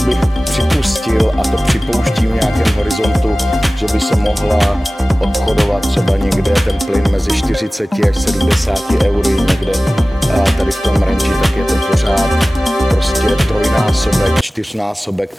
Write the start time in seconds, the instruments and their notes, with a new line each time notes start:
Already playing: string section C4 G4 D5
0.11 analog synth bass A#1, claves, shaker
0.22 synth arpeggio sound C4, kick, shaker
0.36 analog synth bass C2, synth arpeggio sound C4, claves
0.47 analog synth bass G1, closed hi-hat, shaker
0.60 analog synth bass D#2, claves, shaker
0.71 synth arpeggio sound C4, kick, clap, shaker
0.84 analog synth bass C2, synth arpeggio sound G3
0.96 synth arpeggio sound C5, closed hi-hat, claves, shaker
1.09 analog synth bass C2, shaker
1.16 string section F5, kick, claves, shaker
1.33 analog synth bass C2, synth arpeggio sound C4
1.44 analog synth bass C2, synth arpeggio sound C4, closed hi-hat, shaker
1.58 analog synth bass G1, claves, shaker
1.69 kick, clap, mid tom, shaker
1.82 synth arpeggio sound C4, claves
1.93 analog synth bass C2, synth arpeggio sound G3, closed hi-hat, shaker
2.06 synth arpeggio sound C5, mid tom, shaker
2.17 kick, claves, shaker
2.31 analog synth bass C2
2.42 analog synth bass G1, synth arpeggio sound C4, closed hi-hat, mid tom, claves, shaker
2.55 analog synth bass D#2, synth arpeggio sound C4, shaker
2.66 kick, clap, shaker
2.79 analog synth bass C2, claves
2.91 synth arpeggio sound C4, closed hi-hat, shaker
3.04 analog synth bass C2, synth arpeggio sound G3, claves, shaker
3.15 synth arpeggio sound C5, kick, shaker
3.28 analog synth bass C2
3.39 analog synth bass C2, closed hi-hat, claves, shaker
3.53 analog synth bass G1, synth arpeggio sound C4, shaker
3.64 synth arpeggio sound C4, kick, clap, claves, shaker
3.88 analog synth bass C2, closed hi-hat, shaker
4.01 synth arpeggio sound C4, claves, shaker
4.13 synth arpeggio sound G3, kick, shaker
4.26 analog synth bass C2, synth arpeggio sound C5, claves
4.36 analog synth bass G1, closed hi-hat, shaker
4.50 analog synth bass D#2, shaker
4.61 synth arpeggio sound C4, kick, clap, claves, shaker
4.75 analog synth bass C2, synth arpeggio sound C4
4.85 closed hi-hat, claves, shaker
4.98 analog synth bass C2, shaker
5.10 synth arpeggio sound C4, kick, shaker
5.23 analog synth bass C2, synth arpeggio sound G3, claves
5.34 analog synth bass C2, synth arpeggio sound C5, closed hi-hat, shaker
5.48 analog synth bass G1, claves, shaker
5.59 kick, clap, mid tom, shaker
5.72 synth arpeggio sound C4
5.83 analog synth bass C2, synth arpeggio sound C4, closed hi-hat, claves, shaker
5.97 mid tom, shaker
6.08 kick, claves, shaker
6.21 analog synth bass C2, synth arpeggio sound C4
6.32 analog synth bass G1, synth arpeggio sound G3, closed hi-hat, mid tom, shaker
6.45 analog synth bass D#2, synth arpeggio sound C5, closed hi-hat, claves, shaker
6.56 kick, clap, shaker
6.70 analog synth bass C2, closed hi-hat, claves
6.80 synth arpeggio sound C4, closed hi-hat, shaker
6.94 analog synth bass C2, synth arpeggio sound C4, shaker
7.05 kick, claves, shaker
7.19 analog synth bass C2, shaker
7.30 analog synth bass C2, synth arpeggio sound D#4, closed hi-hat, claves, shaker
7.43 analog synth bass G1, synth arpeggio sound C4, shaker
7.54 synth arpeggio sound C5
7.92 synth arpeggio sound G3
8.03 string section C4, kick, shaker
8.16 analog synth bass C2, synth arpeggio sound C4, claves
8.22 string section G4
8.27 analog synth bass G1, synth arpeggio sound A#3, open hi-hat, shaker
8.41 analog synth bass D#2, synth arpeggio sound C4, claves, shaker
8.51 kick, clap, shaker
8.65 analog synth bass C2, closed hi-hat
8.76 open hi-hat, claves, shaker
8.88 analog synth bass C2, synth arpeggio sound A#3, string section D5, shaker
9.00 kick, claves, shaker
9.14 analog synth bass C2
9.24 analog synth bass C2, synth arpeggio sound C4, open hi-hat, shaker
9.38 analog synth bass G1, synth arpeggio sound A#3, claves, shaker
9.49 synth arpeggio sound C4, kick, clap, mid tom, shaker
9.63 claves
9.74 analog synth bass C2, open hi-hat, shaker
9.87 mid tom, shaker
9.98 synth arpeggio sound A#3, kick, claves, shaker
10.11 analog synth bass C2
10.22 analog synth bass G1, mid tom, open hi-hat, claves, shaker
10.36 analog synth bass D#2, synth arpeggio sound C4, shaker
10.47 synth arpeggio sound A#3, kick, clap, shaker
10.60 analog synth bass C2, synth arpeggio sound C4, closed hi-hat, claves
10.71 open hi-hat, shaker
10.84 analog synth bass C2, claves, shaker
10.96 kick, shaker
11.09 analog synth bass C2, synth arpeggio sound A#3
11.19 analog synth bass C2, open hi-hat, claves, shaker
11.33 analog synth bass G1, shaker
11.44 synth arpeggio sound C4, kick, clap, claves, shaker
11.58 synth arpeggio sound A#3
11.69 analog synth bass C2, synth arpeggio sound C4, open hi-hat, shaker
11.82 claves, shaker
11.93 kick, shaker
12.06 analog synth bass C2, claves
12.17 analog synth bass G1, synth arpeggio sound A#3, open hi-hat, shaker
12.31 analog synth bass D#2, shaker
12.42 kick, clap, claves, shaker
12.55 analog synth bass C2, synth arpeggio sound C4, closed hi-hat
12.66 synth arpeggio sound A#3, open hi-hat, claves, shaker
12.80 analog synth bass C2, synth arpeggio sound C4, shaker
12.90 kick, shaker
13.04 analog synth bass C2, claves
13.15 analog synth bass C2, open hi-hat, shaker
13.28 analog synth bass G1, synth arpeggio sound A#3, claves, shaker
13.39 kick, clap, mid tom, shaker
13.64 analog synth bass C2, synth arpeggio sound C4, open hi-hat, claves, shaker
13.77 synth arpeggio sound A#3, mid tom, shaker
13.88 synth arpeggio sound C4, kick, claves, shaker
14.02 analog synth bass C2, shaker
14.13 analog synth bass G1, mid tom, open hi-hat, shaker
14.26 analog synth bass D#2, claves, shaker
14.37 synth arpeggio sound A#3, kick, clap, shaker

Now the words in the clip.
bych připustil, a to připouštím v nějakém horizontu, že by se mohla obchodovat třeba někde ten plyn mezi 40 až 70 eury, někde tady v tom range, tak je to pořád prostě trojnásobek, čtyřnásobek